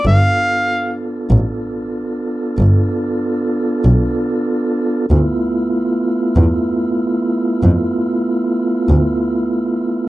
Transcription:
X:1
M:12/8
L:1/8
Q:3/8=48
K:Gmix
V:1 name="Harmonica"
f2 z8 z2 | z12 |]
V:2 name="Tonewheel organ"
[B,DFA]12 | [A,B,EF]12 |]
V:3 name="Double bass" clef=bass
G,,,3 A,,,3 G,,,3 B,,,3 | D,,3 E,,3 F,,3 D,,3 |]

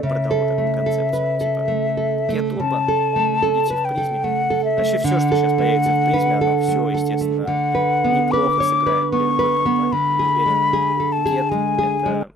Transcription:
X:1
M:3/4
L:1/8
Q:1/4=74
K:D
V:1 name="Flute"
e6 | a3 g f e | f4- f z | [K:Bdor] f2 d'2 c'2 |
b3 a g2 |]
V:2 name="Nylon-string guitar"
(3C, A A, (3A B A (3A, A A, | (3C, A A, (3A B A (3A, A A, | (3D, A A, (3A B A (3A, A A, | [K:Bdor] (3D, B B, (3B c B (3B, B B, |
(3D, G G, (3G A G (3G, G G, |]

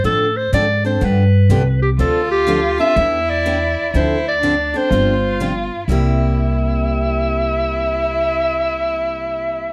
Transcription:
X:1
M:4/4
L:1/8
Q:"Swing" 1/4=123
K:Cmix
V:1 name="Clarinet"
A c d c =B3 G | A G2 e2 d3 | c d2 c3 z2 | e8- |
e8 |]
V:2 name="Violin"
z8 | F4 E4 | E2 D2 F4 | E8- |
E8 |]
V:3 name="Steel-string acoustic guitar"
[D,F,CDA] z [D,F,CDA] [CDA] [D,F,=B,DG] z [D,F,B,DG] z | [D,F,CDA] z [D,F,CDA] [CDA] [E,=B,DG] z [E,B,DG] z | [D,F,CDA] z [D,F,CDA] [CDA] [C,F,CDG] z [C,F,CDG] z | [C,G,B,EG]8- |
[C,G,B,EG]8 |]
V:4 name="Upright bass" clef=bass
A,,2 _A,,2 G,,2 C,,2 | D,,4 E,,4 | D,,4 G,,,4 | C,,8- |
C,,8 |]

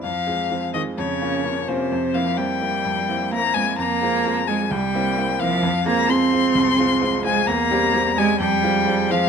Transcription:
X:1
M:4/4
L:1/8
Q:1/4=129
K:Fm
V:1 name="Violin"
f3 e d3 c- | c f g4 b a | b3 a g3 f- | f b c'4- c' a |
b3 a g3 f |]
V:2 name="Grand piano"
F,, [A,CF] [A,CF] [A,CF] F,, [B,DF] [B,DF] [B,DF] | F,, [B,C=E] [B,CE] [B,CE] F,, [B,CE] [B,CE] [B,CE] | F,, [A,CF] [A,CF] [A,CF] C,, [B,C=E] [B,CE] [B,CE] | F,, [A,CF] [A,CF] [A,CF] C,, [A,CF] [A,CF] [A,CF] |
=E,, [G,CG] [G,CG] [G,CG] F,, [A,CF] [A,CF] [A,CF] |]
V:3 name="Cello" clef=bass
F,3 E, D,3 C,- | C, F, G,4 B, A, | B,3 A, G,3 F,- | F, B, C4- C A, |
B,3 A, G,3 F, |]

